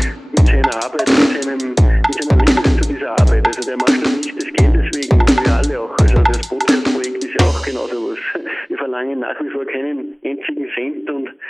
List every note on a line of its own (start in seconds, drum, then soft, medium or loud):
0.02 closed hi-hat medium
0.37 kick loud
0.37 closed hi-hat medium
0.46 open hi-hat soft
0.64 low woodblock medium
0.72 closed hi-hat medium
0.82 open hi-hat medium
0.99 closed hi-hat soft
0.99 low woodblock soft
1.07 snare medium
1.07 closed hi-hat medium
1.10 snare medium
1.12 snare medium
1.15 snare medium
1.18 snare medium
1.20 snare loud
1.22 snare loud
1.25 snare medium
1.42 closed hi-hat medium
1.60 closed hi-hat soft
1.77 kick loud
1.77 closed hi-hat medium
2.04 low woodblock medium
2.13 closed hi-hat medium
2.22 open hi-hat medium
2.30 kick loud
2.40 low woodblock soft
2.48 snare loud
2.48 closed hi-hat medium
2.57 low woodblock medium
2.65 kick medium
2.65 snare medium
2.83 closed hi-hat medium
3.18 kick loud
3.18 closed hi-hat medium
3.27 open hi-hat soft
3.45 low woodblock medium
3.53 closed hi-hat medium
3.62 open hi-hat medium
3.80 closed hi-hat soft
3.80 low woodblock soft
3.88 snare loud
3.88 closed hi-hat medium
4.06 snare medium
4.23 closed hi-hat medium
4.41 closed hi-hat soft
4.58 kick loud
4.58 closed hi-hat medium
4.93 closed hi-hat medium
5.03 open hi-hat medium
5.11 kick loud
5.20 low woodblock soft
5.28 snare loud
5.28 closed hi-hat medium
5.38 low woodblock medium
5.46 kick medium
5.46 snare medium
5.63 closed hi-hat medium
5.99 kick loud
5.99 closed hi-hat medium
6.08 open hi-hat soft
6.16 kick medium
6.25 low woodblock medium
6.34 closed hi-hat medium
6.43 open hi-hat medium
6.61 closed hi-hat soft
6.61 low woodblock soft
6.69 snare loud
6.69 closed hi-hat medium
6.86 snare medium
7.04 closed hi-hat medium
7.21 closed hi-hat soft
7.39 snare loud
7.39 floor tom loud
7.39 crash medium